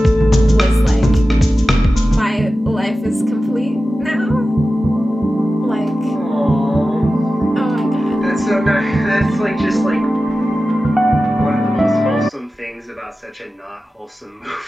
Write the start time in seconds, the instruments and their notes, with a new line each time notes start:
Already playing: electric slide guitar A4
0.05 analog synth bass A1, kick, shaker
0.20 steel tongue drum A3, high conga, low conga
0.32 low conga, shaker
0.48 steel tongue drum A3, high conga, low conga, shaker
0.59 steel tongue drum B3, cross-stick, shaker
0.87 steel tongue drum D4, kick, high conga, shaker
1.03 steel tongue drum A3, high bongo, low conga, shaker
1.14 kick, shaker
1.30 steel tongue drum C4, cross-stick
1.41 kick, shaker
1.57 steel tongue drum A3, shaker
1.68 analog synth bass E1, cross-stick, low conga, shaker
1.84 kick, high bongo
1.96 steel tongue drum A3, shaker
2.11 steel tongue drum A3, low conga, shaker
2.22 string section E3 A3 G4 C6, shaker
2.38 steel tongue drum A3, high conga, low conga
2.51 shaker
2.66 steel tongue drum A3, high conga, low conga, shaker
2.78 steel tongue drum B3, shaker
3.05 steel tongue drum D4, high conga, shaker
3.21 steel tongue drum A3, high bongo, shaker
3.33 shaker
3.48 steel tongue drum C4, high bongo
3.60 shaker
3.76 steel tongue drum A3, high bongo, shaker
3.87 steel tongue drum B3, shaker
4.02 high conga
4.14 steel tongue drum A3, shaker
4.30 steel tongue drum A3, low conga, shaker
4.42 shaker
4.57 steel tongue drum A3, low conga
4.69 shaker
4.84 steel tongue drum A3, high conga, low conga, shaker
4.96 steel tongue drum B3, shaker
5.22 steel tongue drum D4, high conga, shaker
5.37 steel tongue drum A3, high bongo, shaker
5.51 shaker
5.66 steel tongue drum C4
5.78 shaker
5.93 steel tongue drum A3, shaker
6.04 steel tongue drum B3, shaker
6.21 high bongo
6.32 steel tongue drum A3, shaker
6.48 steel tongue drum A3, low conga, shaker
6.60 shaker
6.74 steel tongue drum A3, high conga, low conga
6.87 shaker
7.02 steel tongue drum A3, high conga, low conga, shaker
7.14 steel tongue drum B3, shaker
7.41 steel tongue drum D4, high conga, shaker
7.57 steel tongue drum A3, high bongo, shaker
7.69 shaker
7.84 steel tongue drum C4, high bongo
7.96 shaker
8.12 steel tongue drum A3, high bongo, shaker
8.23 steel tongue drum B3, shaker
8.39 high conga
8.50 steel tongue drum A3, shaker
8.66 steel tongue drum A3, low conga, shaker
8.79 shaker
8.93 steel tongue drum A3, high conga, low conga
9.06 shaker
9.21 steel tongue drum A3, high conga, low conga, shaker
9.32 steel tongue drum B3, shaker
9.59 steel tongue drum D4, high conga, shaker
9.75 steel tongue drum A3, high bongo, shaker
9.87 shaker
10.02 steel tongue drum C4
10.15 shaker
10.30 steel tongue drum A3, shaker
10.41 steel tongue drum B3, shaker
10.57 high bongo
10.69 steel tongue drum A3, shaker
10.85 steel tongue drum A3, low conga, shaker
10.96 string section A2 D3 G3 F#4 D5, electric slide guitar F#5, shaker
11.12 steel tongue drum A3, high conga, low conga
11.24 shaker
11.39 steel tongue drum A3, high conga, low conga, shaker
11.51 steel tongue drum B3, shaker
11.78 steel tongue drum D4, electric slide guitar E5, high conga, shaker
11.94 steel tongue drum A3, high bongo, shaker
12.06 electric slide guitar D5, shaker
12.21 steel tongue drum B3, high bongo